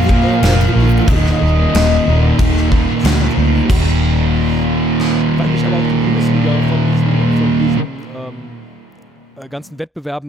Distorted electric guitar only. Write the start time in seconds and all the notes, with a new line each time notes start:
Already playing: A#2 F3
0.10 F3 A#3
0.41 A#2 F3 A#3
0.74 F3 A#3
1.07 D#2 A#2 D#3
1.40 A#2 D#3
1.73 D#2 A#2 D#3
2.06 A#2 D#3
2.38 D#2 A#2 D#3
2.70 D#3
2.75 A#2
3.02 D#2 A#2 D#3
3.36 A#2 D#3
3.69 D#2 A#2 D#3